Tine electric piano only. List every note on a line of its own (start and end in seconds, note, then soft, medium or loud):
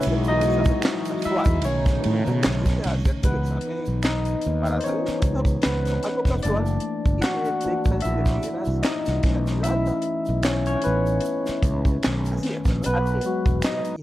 0.00 0.24 E4 medium
0.00 0.29 E5 loud
0.07 1.21 F#3 medium
0.07 1.21 G#3 medium
0.07 0.28 D#4 medium
0.28 1.21 D#4 medium
0.28 1.21 D#5 loud
1.25 1.62 E4 medium
1.25 1.66 E5 medium
1.64 2.80 D#3 medium
1.64 2.80 A3 soft
1.64 2.81 C#4 medium
1.64 2.80 C#5 medium
3.25 4.41 E3 soft
3.25 4.01 B3 medium
3.25 4.05 D#4 medium
3.25 4.07 B4 medium
4.04 4.74 D#4 medium
4.04 4.79 D#5 medium
4.79 4.84 C5 medium
4.84 5.20 E3 soft
4.84 5.21 B3 soft
4.84 5.61 C#4 medium
4.84 5.21 D#4 soft
4.84 5.66 C#5 medium
5.63 6.23 B3 medium
5.63 6.21 B4 medium
6.43 7.63 E3 soft
6.43 9.21 A3 medium
6.43 7.63 A#3 soft
6.43 7.20 D4 medium
6.43 7.19 D5 medium
7.22 8.00 F#4 medium
7.22 8.05 F#5 medium
7.64 8.00 E3 soft
7.64 8.00 A#3 soft
7.64 8.00 D4 soft
8.02 8.80 E4 medium
8.02 8.85 E5 medium
8.83 9.43 D#4 medium
8.83 9.41 D#5 medium
9.24 10.40 E3 medium
9.24 10.40 A3 soft
9.24 10.41 C#4 medium
9.63 10.41 E4 medium
9.63 10.46 E5 medium
10.44 10.66 C#4 medium
10.44 10.65 C#5 medium
10.67 10.84 C#4 medium
10.67 10.84 C#5 medium
10.84 12.41 B3 medium
10.84 12.40 B4 medium
12.05 12.80 D#3 medium
12.05 12.81 A3 medium
12.05 12.81 C#4 medium
12.86 13.61 B3 medium
12.86 13.67 B4 medium
13.24 13.96 F#3 medium
13.24 13.96 G#3 soft
13.24 13.96 F#4 medium
13.65 13.96 D#4 medium
13.65 13.96 D#5 loud